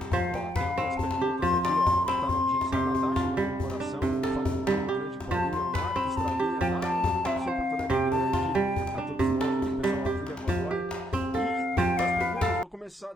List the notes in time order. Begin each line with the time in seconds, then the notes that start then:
Already playing: C3 G3 D4 G4 A4
0.01 djembe slap, djembe tone
0.12 F3 C5 F5, djembe slap, djembe bass
0.34 G5, djembe tone
0.55 B4 F5, djembe slap, djembe bass
0.77 C4, djembe tone
0.97 A5, djembe bass
1.11 djembe slap, djembe tone
1.21 G4
1.40 F3 C6, djembe bass
1.53 djembe tone
1.63 D5 C6, djembe slap
1.87 djembe tone, djembe bass
2.06 C4 B5, djembe slap
2.18 djembe tone
2.28 C6, djembe slap, djembe bass
2.61 djembe slap, djembe tone
2.72 C3 G4 C6, djembe slap, djembe bass
2.95 djembe tone
3.16 F4, djembe slap, djembe bass
3.37 G3, djembe tone
3.60 djembe bass
3.70 djembe slap, djembe tone
3.80 D4
4.02 C3, djembe bass
4.13 djembe tone
4.23 A4, djembe slap
4.45 djembe tone, djembe bass
4.67 G3, djembe slap
4.77 djembe tone
4.88 G4, djembe slap
5.20 djembe slap, djembe tone
5.31 F3 C5 A5, djembe slap, djembe bass
5.52 C6, djembe tone
5.74 B4 B5, djembe slap, djembe bass
5.96 C4, djembe tone
6.17 A5, djembe bass
6.28 djembe slap, djembe tone
6.39 G4
6.61 F3 G5, djembe bass
6.82 D5 A5, djembe slap
7.04 djembe tone, djembe bass
7.25 C4 E5, djembe slap
7.36 G5, djembe tone
7.47 C5 F5, djembe slap
7.79 djembe slap, djembe tone
7.90 C3 G4 G5, djembe slap, djembe bass
8.11 A5, djembe tone
8.33 F4, djembe slap, djembe bass
8.55 G3 G5, djembe tone
8.76 djembe bass
8.87 djembe slap, djembe tone
8.98 D4
9.19 C3, djembe bass
9.30 djembe tone
9.41 A4, djembe slap
9.62 djembe slap, djembe tone
9.83 G3, djembe slap
9.94 djembe tone
10.05 G4, djembe slap, djembe bass
10.16 djembe bass
10.26 djembe slap
10.37 djembe slap
10.48 F3, djembe tone, djembe bass
10.71 G4
10.91 djembe slap
11.13 C4, djembe bass
11.33 A4 F5, djembe tone
11.77 F3 C5 G5, djembe tone, djembe bass
11.97 D5 F5, djembe slap
12.21 B4, djembe tone
12.31 djembe slap
12.36 G5
12.41 A4 F5, djembe slap, djembe bass